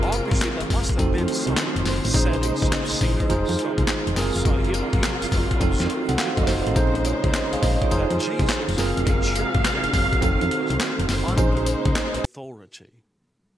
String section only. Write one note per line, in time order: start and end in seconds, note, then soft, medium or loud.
0.00 0.97 C3 medium
0.00 0.97 F#3 medium
0.00 0.96 G#3 medium
0.00 0.97 A#3 medium
0.00 0.97 F4 medium
0.99 2.13 D#3 medium
0.99 2.13 F3 medium
0.99 2.13 F#3 medium
0.99 2.13 A3 medium
0.99 4.13 C5 medium
2.14 3.29 C#3 medium
2.14 5.57 G#3 medium
2.14 3.29 A#3 medium
2.14 3.29 D#4 medium
3.30 4.16 D#3 medium
3.30 4.16 F3 medium
3.30 6.73 F4 medium
4.16 5.59 C3 medium
4.16 6.73 F#3 medium
4.16 5.59 A#3 medium
5.60 6.75 D#3 medium
5.60 6.75 A3 medium
5.60 8.75 C5 medium
6.76 7.90 C#3 medium
6.76 7.90 G#3 medium
6.76 7.90 A#3 medium
6.76 7.90 D#4 medium
7.91 8.77 D#3 medium
7.91 8.77 F3 medium
7.91 8.77 G#3 medium
7.91 8.77 F4 medium
8.78 10.21 C3 medium
8.78 11.35 F#3 medium
8.78 10.21 G#3 medium
8.78 10.21 A#3 medium
8.78 11.35 F5 medium
10.22 11.36 D#3 medium
10.22 11.36 A3 medium
10.22 12.25 C5 medium
11.37 12.25 C#3 medium
11.37 12.25 G#3 medium
11.37 12.25 A#3 medium
11.37 12.25 D#4 medium